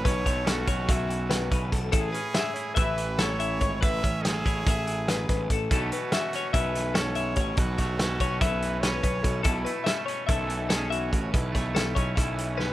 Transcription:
Already playing: E3 A3 C#4
0.05 B1 B2 B4 C#5, kick, closed hi-hat
0.26 B1 A3 C#5, kick, closed hi-hat
0.45 C#4 F#4 A4, snare, closed hi-hat
0.66 B1 C#4 C#5, kick, closed hi-hat
0.87 B1 F#2 E5, kick, closed hi-hat
1.09 E3, closed hi-hat
1.29 D#3 B4, snare, closed hi-hat
1.51 B1 C#3 B4, kick, closed hi-hat
1.72 B1 B2 A4, kick, closed hi-hat
1.92 A1 A2 G#4 A4, kick, closed hi-hat
2.13 C#4 B4, closed hi-hat
2.34 E4 E5, snare, closed hi-hat
2.54 E4 C#5, closed hi-hat
2.75 A1 E3 B4 E5, kick, closed hi-hat
2.97 E3, closed hi-hat
3.18 E4 A4 C#5, snare, closed hi-hat
3.39 E3 E5, closed hi-hat
3.59 G#1 A2 C#5, kick, closed hi-hat
3.81 A1 A2 B4 E5, kick, closed hi-hat
4.03 A1 C#4 C#5, kick, closed hi-hat
4.23 C#4 G#4 A4, snare, closed hi-hat
4.34 E4
4.45 A1 E4 C#5, kick, closed hi-hat
4.66 A1 E3 E5, kick, closed hi-hat
4.86 E3, closed hi-hat
5.07 F#2 B4, snare, closed hi-hat
5.28 A1 G#2 B4, kick, snare, closed hi-hat
5.50 A1 A2 A4, kick, closed hi-hat
5.70 B1 B2 E3 A3 C#4 F#4 A4, kick, closed hi-hat
5.92 A3 B4, closed hi-hat
6.12 C#4 E5, snare, closed hi-hat
6.33 C#4 C#5, snare, closed hi-hat
6.53 B1 F#2 B4 E5, kick, closed hi-hat
6.75 E3, snare, closed hi-hat
6.94 C#4 A4 C#5, snare, closed hi-hat
7.15 E3 E5, closed hi-hat
7.36 A1 B2 C#5, kick, closed hi-hat
7.57 B1 B2 F#4 B4, kick, closed hi-hat
7.78 B1 A3 C#5, kick, snare, closed hi-hat
7.99 A4, snare, closed hi-hat
8.03 C#4
8.20 B1 C#4 C#5, kick, closed hi-hat
8.41 B1 F#2 B4 E5, kick, closed hi-hat
8.62 E3, closed hi-hat
8.81 B4 C#5, snare, closed hi-hat
8.85 C#4
9.03 B1 E3 B4, kick, closed hi-hat
9.22 B1 B2 A4, kick, closed hi-hat
9.43 B1 B2 E4 A4, kick, closed hi-hat
9.65 A3 B4, closed hi-hat
9.84 C#4 E5, snare, closed hi-hat
10.06 C#4 C#5, closed hi-hat
10.27 B1 F#2 A4 E5, kick, closed hi-hat
10.48 E3, closed hi-hat
10.69 C#4 G#4 A4, snare, closed hi-hat
10.90 E3 F#4 E5, closed hi-hat
11.12 A1 B2 C#5, kick, closed hi-hat
11.32 B1 B2 E4 B4, kick, closed hi-hat
11.52 B1 A3 C#5, kick, snare, closed hi-hat
11.75 C#4 A4, snare, closed hi-hat
11.95 B1 C#4 C#5, kick, closed hi-hat
12.16 B1 F#2 E5, kick, snare, closed hi-hat
12.36 E3, closed hi-hat
12.52 C#5
12.57 C#4 B4, snare

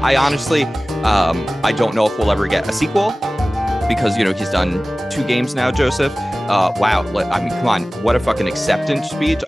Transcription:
Already playing: A#2 D#3 D4 G4 A#4 D5 D#5
0.03 pandeiro, maracas
0.16 D4 G4 A#4 D5 D#5, pandeiro, tamborim, maracas
0.30 A#2 G4 D5 D#5, pandeiro, maracas
0.46 A#2 D#3 D4 G4 A#4 D5 D#5, pandeiro, maracas, surdo
0.61 G4 D5 D#5, pandeiro, tamborim, maracas
0.74 muted cavaquinho stroke, pandeiro, tamborim, maracas, surdo
0.88 D#3 D4 G4 A#4 D5 D#5, pandeiro, maracas
1.04 A#2, pandeiro, maracas, surdo
1.20 G4 D5 D#5, pandeiro, tamborim, maracas
1.33 D4 G4 A#4 D5 D#5, pandeiro
1.47 C#3 G4 D5 D#5, pandeiro, tamborim, maracas
1.63 D3 C4 F#4 A4 A#4 C5 D5, pandeiro, tamborim, maracas, surdo
1.79 A4 C5 D5, pandeiro, tamborim, maracas
1.92 muted cavaquinho stroke, pandeiro
2.05 C4 F#4 A4 A#4 C5 D5, pandeiro, maracas
2.21 A2 D3 F#4 A4 C5 D5, pandeiro, tamborim, maracas, surdo
2.37 pandeiro, maracas
2.50 C4 F#4 A4 A#4 C5 D5, pandeiro, tamborim, maracas
2.64 A2 A4 C5 D5, pandeiro, maracas
2.80 A2 D3 C4 F#4 A4 A#4 C5 D5, pandeiro, maracas, surdo
2.96 A4 C5 D5, pandeiro, tamborim, maracas
3.09 muted cavaquinho stroke, pandeiro, tamborim
3.22 D3 C4 F#4 A4 A#4 C5 D5, pandeiro, tamborim, maracas
3.38 A2 F#5, surdo, pandeiro, maracas
3.53 A4 C5 D5 G5, pandeiro, maracas
3.67 C4 F#4 A4 A#4 C5 D5, pandeiro, surdo
3.81 A2 A4 C5 D5 F5, pandeiro, maracas, surdo
3.97 G2 G3 D4 F4 A#4 D5 G5, pandeiro, maracas, surdo
4.12 A#4 D5 G5, pandeiro, maracas
4.26 D5, muted cavaquinho stroke, pandeiro, maracas
4.40 G2 D4 F4 A#4 D5 G5, pandeiro, maracas
4.55 D3 F4 A#4 C5 D5 G5, pandeiro, maracas, surdo
4.71 A#4, pandeiro, maracas
4.84 D4 F4 A#4 D5 G5, pandeiro
4.98 G2 A#4 D5 G5, pandeiro, maracas
5.14 D3 G3 D4 F4 A#4 D5 G5, pandeiro, maracas, surdo
5.30 A#4 D5 G5, pandeiro, maracas
5.44 muted cavaquinho stroke, pandeiro
5.57 G2 D4 F4 A#4 D5 G5, pandeiro, maracas
5.74 G2 D3 A5, pandeiro, maracas, surdo
5.88 A#4 D5 G5 A#5, pandeiro, maracas
6.02 D4 F4 A#4 D5 G5, pandeiro, maracas
6.16 G2 A#4 D5 G5 G#5, pandeiro, maracas
6.32 A#2 G#3 D4 G4 G#4 A#4 D5 F5, pandeiro, maracas, surdo
6.47 A#4 D5 F5, pandeiro, maracas
6.61 F5, muted cavaquinho stroke, pandeiro
6.75 A#2 G#3 D4 G4 A#4 D5 F5, pandeiro, maracas
6.91 F3 G#4 A#4 D5 D#5 F5, pandeiro, maracas, surdo
7.05 D5, pandeiro, maracas
7.19 G#3 D4 G4 G#4 A#4 D5 F5, pandeiro, maracas
7.34 A#2 A#4 D5 F5, pandeiro, maracas
7.49 A#2 F3 G#3 D4 G4 G#4 A#4 D5 F5, pandeiro, maracas, surdo
7.65 A#4 D5 F5, pandeiro, maracas
7.78 muted cavaquinho stroke, pandeiro, maracas
7.92 A#2 G#3 D4 G4 A#4 D5 F5, pandeiro, maracas
8.08 A#2 F3 A#4, pandeiro, maracas, surdo
8.23 A#4 C5 D5 F5, pandeiro, maracas
8.36 G#3 D4 G4 G#4 A#4 D5 F5, pandeiro, maracas
8.50 D3 A#4 D5 D#5 F5, pandeiro, maracas
8.67 D#3 G3 D#4 F4 G4 C5 D#5, pandeiro, maracas, surdo
8.82 G4 C5 D#5, pandeiro, maracas
8.96 F5, muted cavaquinho stroke, pandeiro, maracas
9.10 D#3 G3 C4 F4 G4 C5 D5 D#5, pandeiro, maracas
9.26 A#2 D#4 G4 C5 D#5, pandeiro, maracas, surdo

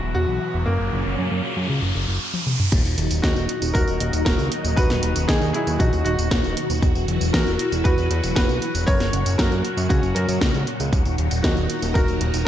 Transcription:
Already playing: B2 E3 F#3 E4 F#4, riser
0.03 E1
0.15 E1 F#4
0.28 B1
0.54 E1
0.66 F#1 A#2 C#3 F#3 A#3 C#4
0.80 F#1
0.93 F#1
1.06 F#1
1.19 F#2
1.31 F#2
1.57 F#2
1.70 C#2
1.82 F#1
1.95 F#1
2.08 F#1
2.34 high tom
2.47 mid tom
2.59 mid tom
2.72 D#1 A#2 D#3 F#3 D#4 F#4, kick, closed hi-hat, crash, tambourine
2.85 D#1, closed hi-hat, tambourine
2.98 D#1, closed hi-hat
3.11 D#1, closed hi-hat, tambourine
3.22 D#2 D#4 F#4, kick, snare, closed hi-hat, tambourine
3.36 D#1, closed hi-hat, tambourine
3.49 closed hi-hat
3.62 D#1, closed hi-hat, tambourine
3.74 D#1 F#4 A#4, kick, closed hi-hat, tambourine
3.88 D#1, closed hi-hat, tambourine
4.00 D#1, closed hi-hat
4.13 D#1, closed hi-hat, tambourine
4.25 D#1 F#4 A#4, kick, snare, closed hi-hat, tambourine
4.39 C#2, closed hi-hat, tambourine
4.52 closed hi-hat
4.65 D#1, closed hi-hat, tambourine
4.76 D#1 B2 F#4 B4, kick, closed hi-hat, tambourine
4.90 D#1, snare, closed hi-hat, tambourine
5.03 D#1, closed hi-hat
5.16 D#1, closed hi-hat, tambourine
5.28 D#2 D#4 G#4, kick, snare, closed hi-hat, tambourine
5.42 D#2, closed hi-hat, tambourine
5.53 E4 G#4, closed hi-hat
5.67 D#2, closed hi-hat, tambourine
5.79 A#1 D#4 F#4, kick, closed hi-hat, tambourine
5.93 D#1, closed hi-hat, tambourine
6.04 D#1 D#4 F#4, closed hi-hat
6.18 D#1, closed hi-hat, tambourine
6.31 D#1, kick, snare, closed hi-hat, tambourine
6.44 D#1, closed hi-hat, tambourine
6.57 closed hi-hat
6.70 D#1, closed hi-hat, tambourine
6.82 E1 E3 F#3 E4, kick, closed hi-hat, tambourine
6.95 E1, closed hi-hat, tambourine
7.08 E1, closed hi-hat
7.21 E1, closed hi-hat, tambourine
7.33 E2 F#4 A#4, kick, snare, closed hi-hat, tambourine
7.47 E1, closed hi-hat, tambourine
7.59 closed hi-hat
7.72 E1, closed hi-hat, tambourine
7.84 E1 F#4 B4, kick, closed hi-hat, tambourine
7.98 E1, closed hi-hat, tambourine
8.11 E1, closed hi-hat
8.23 E1, closed hi-hat, tambourine
8.36 E1 F#4 B4, kick, snare, closed hi-hat, tambourine
8.49 B1, closed hi-hat, tambourine
8.62 closed hi-hat
8.74 E1, closed hi-hat, tambourine
8.87 F#1 A#2 C#3 C#4 A#4 C#5, kick, closed hi-hat, tambourine
9.00 F#1, snare, closed hi-hat, tambourine
9.13 F#1, closed hi-hat
9.26 F#1, closed hi-hat, tambourine
9.38 F#2 F#4 A#4, kick, snare, closed hi-hat, tambourine
9.51 F#2, closed hi-hat, tambourine
9.65 closed hi-hat
9.77 F#2, closed hi-hat, tambourine
9.89 C#2 C#4 F#4, kick, closed hi-hat, tambourine
10.03 F#1, closed hi-hat, tambourine
10.15 F#2 F#4 A#4, closed hi-hat
10.29 F#2, closed hi-hat, tambourine
10.41 C#2, kick, snare, closed hi-hat, tambourine
10.54 C#2, closed hi-hat, tambourine
10.67 closed hi-hat
10.80 C#2, closed hi-hat, tambourine
10.93 D#1 D#3 D#4, kick, closed hi-hat, tambourine
11.05 D#1, closed hi-hat, tambourine
11.18 D#1, closed hi-hat
11.31 D#1, closed hi-hat, tambourine
11.43 D#2 D#4 F#4, kick, snare, closed hi-hat, tambourine
11.57 D#1, closed hi-hat, tambourine
11.70 closed hi-hat
11.82 D#1, closed hi-hat, tambourine
11.94 D#1 F#4 A#4, kick, closed hi-hat, tambourine
12.08 D#1, closed hi-hat, tambourine
12.21 D#1, closed hi-hat
12.34 D#1, closed hi-hat, tambourine

